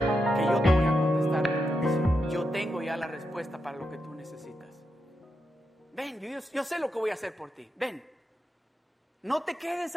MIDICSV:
0, 0, Header, 1, 5, 480
1, 0, Start_track
1, 0, Tempo, 789474
1, 396, Time_signature, 4, 2, 24, 8
1, 5950, End_track
2, 0, Start_track
2, 0, Title_t, "FM electric piano"
2, 0, Program_c, 0, 5
2, 0, Control_c, 0, 64, 127
2, 0, Note_on_c, 0, 46, 83
2, 0, Note_on_c, 0, 58, 72
2, 0, Note_on_c, 0, 68, 78
2, 0, Note_on_c, 0, 70, 97
2, 0, Note_on_c, 0, 72, 52
2, 0, Note_on_c, 0, 73, 92
2, 0, Note_on_c, 0, 75, 79
2, 0, Note_on_c, 0, 77, 61
2, 48, Note_on_c, 0, 80, 65
2, 52, Note_off_c, 0, 75, 0
2, 52, Note_on_c, 0, 75, 57
2, 152, Note_off_c, 0, 80, 0
2, 154, Note_off_c, 0, 75, 0
2, 159, Note_on_c, 0, 82, 70
2, 162, Note_off_c, 0, 77, 0
2, 162, Note_on_c, 0, 77, 61
2, 228, Note_off_c, 0, 46, 0
2, 231, Note_off_c, 0, 58, 0
2, 235, Note_off_c, 0, 68, 0
2, 280, Note_off_c, 0, 82, 0
2, 282, Note_off_c, 0, 77, 0
2, 289, Note_on_c, 0, 77, 62
2, 293, Note_off_c, 0, 72, 0
2, 293, Note_on_c, 0, 72, 55
2, 390, Note_on_c, 0, 51, 106
2, 397, Note_on_c, 0, 58, 92
2, 403, Control_c, 0, 64, 0
2, 403, Note_on_c, 0, 66, 93
2, 407, Note_off_c, 0, 70, 0
2, 409, Note_off_c, 0, 73, 0
2, 409, Note_on_c, 0, 73, 111
2, 515, Note_off_c, 0, 77, 0
2, 515, Control_c, 0, 64, 127
2, 517, Note_off_c, 0, 72, 0
2, 949, Note_off_c, 0, 51, 0
2, 952, Note_off_c, 0, 58, 0
2, 955, Note_off_c, 0, 66, 0
2, 958, Note_off_c, 0, 73, 0
2, 1107, Note_on_c, 0, 51, 84
2, 1113, Note_on_c, 0, 58, 73
2, 1121, Note_on_c, 0, 66, 74
2, 1127, Note_on_c, 0, 72, 88
2, 1846, Note_off_c, 0, 51, 0
2, 1849, Note_off_c, 0, 58, 0
2, 1853, Note_off_c, 0, 66, 0
2, 1856, Note_off_c, 0, 72, 0
2, 2308, Note_on_c, 0, 51, 99
2, 2315, Note_on_c, 0, 58, 96
2, 2321, Note_on_c, 0, 66, 89
2, 2329, Note_on_c, 0, 72, 109
2, 2590, Note_off_c, 0, 51, 0
2, 2593, Note_off_c, 0, 58, 0
2, 2596, Note_off_c, 0, 66, 0
2, 2600, Note_off_c, 0, 72, 0
2, 2679, Note_on_c, 0, 51, 71
2, 2686, Note_on_c, 0, 58, 68
2, 2692, Note_on_c, 0, 65, 52
2, 2699, Note_on_c, 0, 70, 81
2, 2725, Note_off_c, 0, 65, 0
2, 2731, Note_on_c, 0, 66, 68
2, 3040, Note_off_c, 0, 51, 0
2, 3043, Note_off_c, 0, 58, 0
2, 3050, Note_off_c, 0, 70, 0
2, 3066, Note_off_c, 0, 66, 0
2, 3159, Note_on_c, 0, 51, 79
2, 3165, Note_on_c, 0, 58, 78
2, 3173, Note_on_c, 0, 66, 70
2, 3179, Note_on_c, 0, 75, 92
2, 3435, Note_off_c, 0, 51, 0
2, 3437, Note_off_c, 0, 58, 0
2, 3441, Note_off_c, 0, 66, 0
2, 3445, Note_off_c, 0, 75, 0
2, 3510, Note_on_c, 0, 51, 79
2, 3517, Note_on_c, 0, 58, 76
2, 3524, Note_on_c, 0, 66, 74
2, 3530, Note_on_c, 0, 70, 87
2, 4069, Note_off_c, 0, 51, 0
2, 4072, Note_off_c, 0, 58, 0
2, 4076, Note_off_c, 0, 66, 0
2, 4079, Note_off_c, 0, 70, 0
2, 4242, Control_c, 0, 64, 0
2, 5950, End_track
3, 0, Start_track
3, 0, Title_t, "Clean electric guitar"
3, 0, Program_c, 1, 27
3, 0, Note_on_c, 1, 46, 77
3, 0, Note_on_c, 1, 56, 59
3, 0, Note_on_c, 1, 61, 62
3, 0, Note_on_c, 1, 65, 66
3, 396, Note_off_c, 1, 46, 0
3, 397, Note_on_c, 1, 51, 77
3, 448, Note_off_c, 1, 56, 0
3, 452, Note_off_c, 1, 65, 0
3, 876, Note_on_c, 1, 58, 62
3, 877, Note_off_c, 1, 61, 0
3, 879, Note_on_c, 1, 61, 59
3, 883, Note_on_c, 1, 66, 65
3, 1354, Note_off_c, 1, 58, 0
3, 1356, Note_on_c, 1, 58, 66
3, 1834, Note_off_c, 1, 58, 0
3, 1836, Note_on_c, 1, 58, 55
3, 1838, Note_off_c, 1, 61, 0
3, 1840, Note_on_c, 1, 61, 56
3, 1841, Note_off_c, 1, 66, 0
3, 1844, Note_on_c, 1, 66, 64
3, 2313, Note_off_c, 1, 51, 0
3, 2315, Note_on_c, 1, 51, 77
3, 2795, Note_off_c, 1, 58, 0
3, 2797, Note_off_c, 1, 61, 0
3, 2797, Note_on_c, 1, 58, 59
3, 2800, Note_on_c, 1, 61, 58
3, 2802, Note_off_c, 1, 66, 0
3, 2804, Note_on_c, 1, 66, 60
3, 3276, Note_off_c, 1, 58, 0
3, 3278, Note_on_c, 1, 58, 67
3, 3755, Note_off_c, 1, 58, 0
3, 3758, Note_on_c, 1, 58, 57
3, 3759, Note_off_c, 1, 61, 0
3, 3762, Note_off_c, 1, 66, 0
3, 3762, Note_on_c, 1, 61, 59
3, 3765, Note_on_c, 1, 66, 62
3, 4443, Note_off_c, 1, 51, 0
3, 4596, Note_off_c, 1, 58, 0
3, 4596, Note_off_c, 1, 61, 0
3, 4596, Note_off_c, 1, 66, 0
3, 5950, End_track
4, 0, Start_track
4, 0, Title_t, "Analog synth pad"
4, 0, Program_c, 2, 89
4, 0, Note_on_c, 2, 49, 75
4, 0, Note_on_c, 2, 56, 67
4, 0, Note_on_c, 2, 58, 70
4, 0, Note_on_c, 2, 65, 86
4, 370, Note_off_c, 2, 65, 0
4, 371, Note_off_c, 2, 58, 0
4, 372, Note_off_c, 2, 56, 0
4, 395, Note_on_c, 2, 63, 79
4, 396, Note_on_c, 2, 54, 67
4, 396, Note_on_c, 2, 58, 68
4, 2296, Note_off_c, 2, 63, 0
4, 2313, Note_on_c, 2, 61, 80
4, 4211, Note_off_c, 2, 49, 0
4, 4211, Note_off_c, 2, 58, 0
4, 4212, Note_off_c, 2, 54, 0
4, 4215, Note_off_c, 2, 61, 0
4, 5950, End_track
5, 0, Start_track
5, 0, Title_t, "Drums"
5, 396, Note_on_c, 9, 36, 116
5, 457, Note_off_c, 9, 36, 0
5, 883, Note_on_c, 9, 26, 105
5, 944, Note_off_c, 9, 26, 0
5, 1246, Note_on_c, 9, 36, 90
5, 1307, Note_off_c, 9, 36, 0
5, 1842, Note_on_c, 9, 26, 102
5, 1903, Note_off_c, 9, 26, 0
5, 2802, Note_on_c, 9, 26, 101
5, 2863, Note_off_c, 9, 26, 0
5, 3761, Note_on_c, 9, 26, 93
5, 3822, Note_off_c, 9, 26, 0
5, 5950, End_track
0, 0, End_of_file